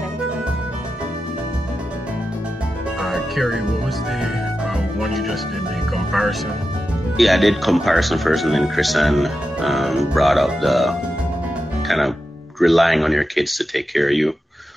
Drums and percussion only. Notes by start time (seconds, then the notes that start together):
0.07 pandeiro, maracas
0.19 pandeiro
0.31 pandeiro, tamborim, maracas
0.47 pandeiro, tamborim, maracas, surdo
0.61 pandeiro, maracas
0.72 pandeiro
0.85 pandeiro, tamborim, maracas
1.00 pandeiro, tamborim, maracas, surdo
1.14 pandeiro, maracas
1.26 pandeiro, maracas
1.38 pandeiro, tamborim, maracas
1.53 pandeiro, maracas, surdo
1.67 pandeiro, tamborim, maracas
1.79 pandeiro, tamborim, maracas
1.91 pandeiro, maracas
2.07 pandeiro, tamborim, maracas, surdo
2.21 pandeiro, maracas
2.32 pandeiro
2.45 pandeiro, tamborim, maracas
2.61 pandeiro, tamborim, maracas, surdo
2.74 pandeiro, maracas
2.86 pandeiro, maracas
2.98 pandeiro, tamborim, maracas
3.14 pandeiro, tamborim, maracas, surdo
3.28 pandeiro, maracas
3.40 pandeiro
3.52 pandeiro, tamborim, maracas
3.67 pandeiro, maracas, surdo
3.81 pandeiro, tamborim, maracas
3.93 pandeiro, tamborim, maracas
4.05 pandeiro, maracas
4.21 pandeiro, tamborim, maracas, surdo
4.35 pandeiro, maracas
4.47 pandeiro
4.59 pandeiro, tamborim, maracas
4.74 pandeiro, tamborim, maracas, surdo
4.88 pandeiro, maracas
5.00 pandeiro
5.12 pandeiro, tamborim, maracas
5.28 pandeiro, tamborim, maracas, surdo
5.42 pandeiro, maracas
5.54 pandeiro
5.66 pandeiro, tamborim, maracas
5.81 pandeiro, maracas, surdo
5.96 pandeiro, tamborim, maracas
6.08 pandeiro, tamborim, maracas
6.19 pandeiro, maracas
6.35 pandeiro, tamborim, maracas, surdo
6.49 pandeiro, tamborim, maracas
6.61 surdo, pandeiro
6.73 surdo, pandeiro, maracas
6.88 surdo, pandeiro, maracas
7.04 pandeiro, maracas, surdo
7.15 pandeiro, surdo
7.27 pandeiro, maracas, surdo
7.43 pandeiro, tamborim, maracas, surdo
7.57 pandeiro, maracas
7.68 pandeiro
7.80 pandeiro, tamborim, maracas, surdo
7.96 pandeiro, tamborim, maracas, surdo
8.10 pandeiro, maracas
8.21 pandeiro, tamborim
8.33 pandeiro, tamborim, maracas, surdo
8.49 pandeiro, tamborim, maracas, surdo
8.63 pandeiro, maracas
8.75 pandeiro, surdo
8.87 pandeiro, maracas, surdo
9.03 pandeiro, tamborim, maracas, surdo
9.17 pandeiro, tamborim, maracas
9.29 pandeiro
9.42 pandeiro, tamborim, maracas, surdo
9.58 pandeiro, tamborim, maracas, surdo
9.72 pandeiro, maracas
9.84 pandeiro, maracas
9.96 pandeiro, tamborim, maracas, surdo
10.11 pandeiro, tamborim, maracas, surdo
10.26 pandeiro, maracas
10.37 pandeiro, tamborim, maracas
10.49 pandeiro, tamborim, maracas, surdo
10.65 pandeiro, tamborim, maracas, surdo
10.79 pandeiro, maracas
10.90 pandeiro, surdo
11.03 pandeiro, maracas, surdo
11.18 pandeiro, tamborim, maracas, surdo
11.32 pandeiro, tamborim, maracas
11.44 pandeiro
11.56 pandeiro, tamborim, maracas, surdo
11.71 surdo